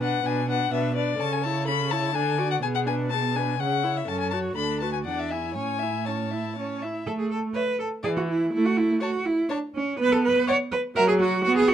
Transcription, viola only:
0.02 D4
0.24 D4
0.48 D4
0.72 D4
0.97 D4
1.19 C#4
1.45 E4
1.69 C#4
1.92 E4
2.15 D4
2.38 F#4
2.62 B3
2.86 D4
3.11 B3
3.35 D4
3.59 C#4
3.84 E4
4.08 C#4
4.33 F#4
4.58 D4
4.82 F#4
5.07 D4
5.32 E4
5.58 C#4
5.83 E4
6.08 C#4
6.33 E4
6.59 C#4
6.84 E4
7.09 A3
8.05 E3
8.53 A3
9.99 B3
10.97 F#3
11.45 B3

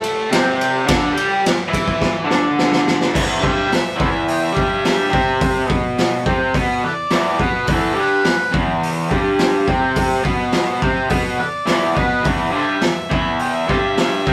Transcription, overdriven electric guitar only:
Already playing: A3 A4
0.30 C3 C4
0.86 D3 D4
1.12 G3 G4
1.40 muted overdriven electric guitar stroke
1.68 E3 E4
2.24 D3 D4
3.13 E2 E3
3.40 G2 G3
3.69 E2
3.96 E2 E3
4.52 G2 G3
5.09 C3 C4
5.67 B2 B3
6.26 C3 C4
6.55 B2 B3
6.83 E2
7.11 E2 E3
7.38 B2 B3
7.66 E2 E3
7.94 G2 G3
8.24 E2
8.51 E2 E3
9.10 G2 G3
9.66 C3 C4
10.23 B2 B3
10.81 C3 C4
11.09 B2 B3
11.38 E2
11.66 E2 E3
11.94 B2 B3
12.22 E2 E3
12.51 G2 G3
12.80 E2
13.09 E2 E3
13.67 G2 G3
14.26 C3 C4

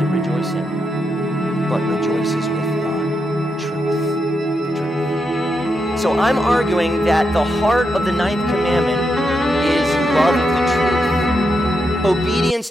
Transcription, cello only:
Already playing: F#3
0.65 G#3
0.88 A3
4.70 B3
5.65 A3
6.61 G#3
8.01 F#3
8.23 G#3
8.48 B3
9.17 C#4
9.42 D4
10.10 C#4
10.35 B3
11.27 G#3

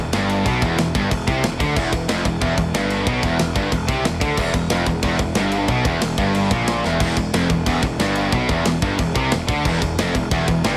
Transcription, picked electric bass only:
Already playing: E1
0.13 G1
0.46 B1
0.62 E1
0.80 E1
0.95 G1
1.11 E1
1.27 C2
1.44 E1
1.60 D2
1.76 E1
1.93 E1
2.09 F1
2.25 E1
2.42 E1
2.57 E1
2.74 G1
3.07 B1
3.23 E1
3.40 E1
3.56 G1
3.72 E1
3.88 C2
4.05 E1
4.21 D2
4.38 E1
4.54 E1
4.70 F1
4.86 E1
5.03 E1
5.19 E1
5.35 G1
5.68 B1
5.85 E1
6.02 E1
6.18 G1
6.51 A#1
6.84 E1
7.00 E1
7.17 E1
7.34 F1
7.50 E1
7.66 E1
7.83 E1
7.99 G1
8.33 B1
8.49 E1
8.66 E1
8.82 G1
8.99 E1
9.16 C2
9.33 E1
9.48 D2
9.65 E1
9.82 E1
9.99 F1
10.15 E1
10.31 E1
10.48 E1
10.65 G1

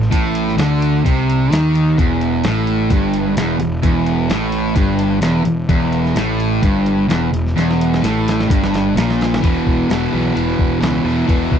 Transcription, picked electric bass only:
0.12 A1
0.58 D2
1.06 C2
1.52 D#2
1.98 E1
2.45 A1
2.90 G1
3.37 E1
3.61 E1
3.84 E1
4.30 A1
4.76 G1
5.22 E1
5.45 E1
5.69 E1
6.15 A1
6.63 G1
7.09 E1
7.33 E1
7.57 E1
8.04 A1
8.50 G1
8.96 A#1
9.44 E1
9.67 E1
9.90 E1
10.14 B1
10.36 E1
10.60 E1
10.82 C#2
11.05 E2
11.29 E1
11.52 C#2

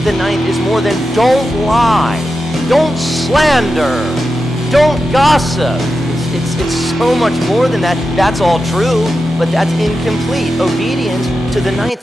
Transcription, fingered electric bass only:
0.07 E1
0.89 B1
1.71 C#2
2.12 E2
2.54 E2
3.34 E1
4.16 B1
4.97 C#2
5.38 E2
5.79 C#2
6.60 E1
7.43 B1
8.23 C#2
8.65 E2
9.05 E2
9.87 E1
10.68 B1
11.48 C#2

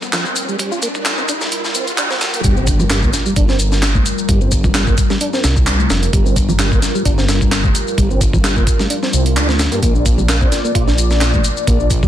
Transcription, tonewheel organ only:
0.13 F3
0.49 G3
0.59 G3
0.72 F4
0.82 A#3
1.18 C4
1.29 D4
1.75 C4
1.98 D4
2.10 C4
2.34 A#3
2.44 G3
2.57 C4
2.80 F3
2.90 G3
3.03 A#3
3.26 G3
3.37 D4
3.49 C4
4.29 G3
4.41 C4
4.64 F3
4.75 G3
4.87 A#3
5.10 G3
5.21 D4
5.34 C4
6.13 G3
6.26 C4
6.49 F3
6.59 G3
6.72 A#3
6.95 G3
7.05 D4
7.18 C4
7.98 G3
8.10 C4
8.34 F3
8.44 G3
8.57 A#3
8.79 G3
8.90 D4
9.03 C4
9.13 C4
9.36 D4
9.49 C4
9.72 A#3
9.82 A#3
9.95 D4
10.18 G3
10.29 A#3
10.41 C4
10.64 A#3
10.75 F4
10.87 D4
11.67 A#3
11.80 D4
12.03 G3

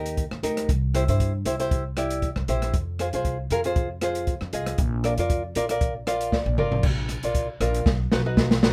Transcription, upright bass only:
Already playing: D#2
0.31 D#2
0.43 D2
0.69 C2
1.08 G2
1.45 C2
2.36 C2
2.48 A#1
2.74 F2
3.13 C2
3.51 F2
4.41 F2
4.53 C2
4.78 A#1
5.18 F2
5.56 A#1
6.46 A#1
6.58 G1
6.83 A#1
7.23 A#1
7.60 A#1
7.86 B1
8.12 B1

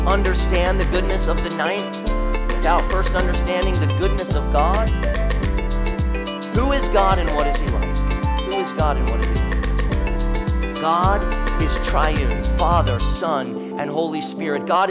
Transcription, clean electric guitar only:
0.10 F4 A4
0.26 F4 A4
0.38 E4 G4
1.10 F4 A4
1.38 F4 A4
1.66 G4 B4
1.78 B4 D5
2.34 F4 A4
2.50 F4 A4
2.63 D4 G4
3.34 F4 A4
3.62 A4 C5
3.90 A4 C5
4.03 B4 D5
4.59 F4 A4
4.74 F4 A4
4.87 E4 G4
5.58 F4 A4
5.86 F4 A4
6.15 G4 B4
6.27 B4 D5
6.83 F4 A4
6.98 F4 A4
7.11 D4 G4
7.83 F4 A4
8.11 F4 A4
8.39 A4 C5
8.51 B4 D5
9.07 F4 A4
9.23 F4 A4
9.35 E4 G4
10.07 F4 A4
10.35 F4 A4
10.63 G4 B4
10.76 B4 D5
11.32 F4 A4
11.47 F4 A4
11.60 D4 G4
12.31 F4 A4
12.59 A4 C5
12.87 B4 D5
13.00 A4 C5
13.56 F4 A4
13.71 F4 A4
13.84 E4 G4
14.56 F4 A4

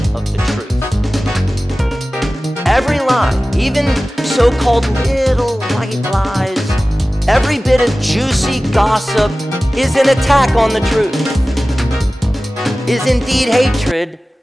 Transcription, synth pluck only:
1.80 A#4
1.91 A#4
2.13 G4
2.23 G4
2.65 F4
2.78 F4
2.88 D#4
2.99 D#4
4.18 D#4
4.29 D#4
4.39 D#4
4.52 D#4
8.75 A#4
8.86 A#4
9.08 G4
9.18 G4
9.95 G4
10.48 D#4
10.60 D#4

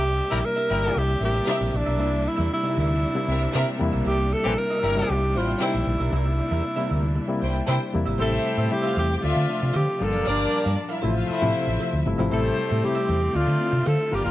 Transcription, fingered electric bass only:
Already playing: C2
0.32 A#1
0.71 G1
0.96 C2
1.21 A1
1.61 A#1
1.74 A#1
1.87 B1
2.00 C2
2.39 E2
2.77 D2
3.28 C2
3.55 C3
3.81 E2
3.94 B1
4.06 C2
4.45 A#1
4.83 G1
5.10 C2
5.36 A1
5.74 A#1
5.87 A#1
6.00 B1
6.12 C2
6.51 E2
6.91 D2
7.43 C2
7.68 C3
7.95 E2
8.06 G#1
8.18 A1
8.58 A2
8.97 E2
9.24 D2
9.36 D3
9.63 C3
9.76 D3
10.01 G1
10.14 F#1
10.28 G1
10.66 G2
11.04 A1
11.30 muted fingered electric bass stroke
11.42 A2
11.67 A1
11.93 D2
12.06 G1
12.19 G#1
12.32 A1
12.71 A2
13.09 E2
13.35 D2
13.47 D3
13.73 C3
13.87 D3
14.13 G1
14.25 F#1

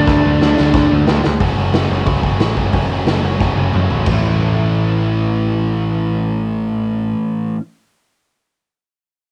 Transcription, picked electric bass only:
0.07 D2
0.26 D2
0.42 D2
0.60 D2
0.73 D2
0.92 D2
1.09 D2
1.26 D2
1.40 F#1
1.57 F#1
1.73 F#1
1.90 F#1
2.06 C#2
2.23 F#1
2.39 A1
2.56 F#1
2.73 F#1
2.90 F#1
3.07 F#1
3.23 F#1
3.40 F#1
3.56 F#1
3.75 F#2
3.92 A1
4.07 A1

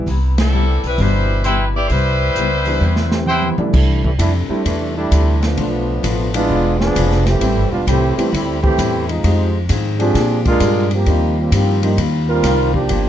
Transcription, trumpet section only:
1.44 E4 B4 C5 G5
3.27 E4 B4 C5 G5

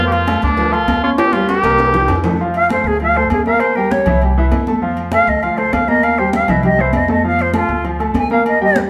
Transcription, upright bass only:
Already playing: F2
0.43 D2
0.88 D#2
1.63 C2
2.09 F2
2.84 D2
3.30 D#2
4.06 C2
4.51 F2
5.27 D2
5.73 D#2
6.48 C2
6.94 F2
7.69 D2
8.14 D#2

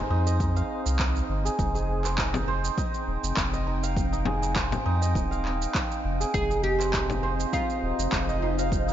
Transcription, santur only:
Already playing: G#4 C5 D#5 F5
0.10 D#4
0.26 D#5
0.40 D#4
0.56 F5
0.99 D#4
1.45 G#4
1.58 D#4
1.75 G#4
2.04 C5
2.18 D#4
2.48 C5
2.78 D#4
3.53 D#5
3.67 D#4
3.83 F5
4.13 D#4
4.26 G#4
4.42 D#4
4.56 C5
4.86 D#4
5.02 D#5
5.15 D#4
5.31 F5
5.74 D#4
6.20 G#4
6.34 D#4
6.50 G#4
6.80 C5
6.93 D#4
7.23 C5
7.53 D#4
8.29 D#5
8.42 D#4
8.58 F5
8.88 D#4

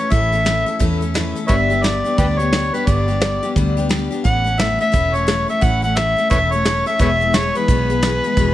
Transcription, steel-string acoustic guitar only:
Already playing: A4
0.00 A3 C#4
0.10 A2 E3 A3 C#4 A4
0.32 A3 C#4 A4
0.45 E3 A3 C#4 A4
0.66 A3 C#4 A4
0.79 A2 E3 A3 C#4 A4
1.01 A3 C#4 A4
1.14 E3 A3 C#4 A4
1.35 A3 C#4 A4
1.48 G2 D3 G3 B3 D4 G4
1.70 G3 B3 D4 G4
1.83 G3 B3 D4
2.04 G3 B3 D4 G4
2.18 G2 D3 G3 B3 D4 G4
2.39 G3 B3 D4 G4
2.52 G3 B3 D4 G4
2.74 G3 B3 D4 G4
2.87 G2 D3 G3 B3 D4 G4
3.08 G3 B3 D4 G4
3.20 G3 B3 D4 G4
3.43 G3 B3 D4 G4
3.56 G2 D3 G3 B3 D4 G4
3.77 G3 B3 D4 G4
3.89 G3 B3 D4 G4
4.11 G3 B3 D4 G4
4.24 A2 E3 A3 C#4 A4
4.44 A3 C#4 A4
4.58 E3 A3 C#4 A4
4.79 A3 C#4 A4
4.92 A2 E3 A3 C#4 A4
5.14 A3 C#4 A4
5.27 E3 A3 A4
5.48 A3 C#4 A4
5.61 A2 E3 A3 C#4 A4
5.82 A3 C#4 A4
5.96 E3 A3 C#4 A4
6.17 A3 C#4 A4
6.30 A2 E3 A3 C#4 A4
6.52 A3 C#4 A4
6.65 E3 A3 C#4 A4
6.86 A3 C#4 A4
6.99 E2 B2 E3 G#3 B3 G#4
7.20 E3 G#3 B3 G#4
7.33 E3 G#3 B3 G#4
7.55 E3 G#3 B3 G#4
7.68 E2 B2 E3 G#3 B3 G#4
7.90 E3 G#3 B3 G#4
8.02 E3 G#3 B3 G#4
8.24 E3 G#3 B3 G#4
8.37 E2 B2 E3 G#3 B3 G#4

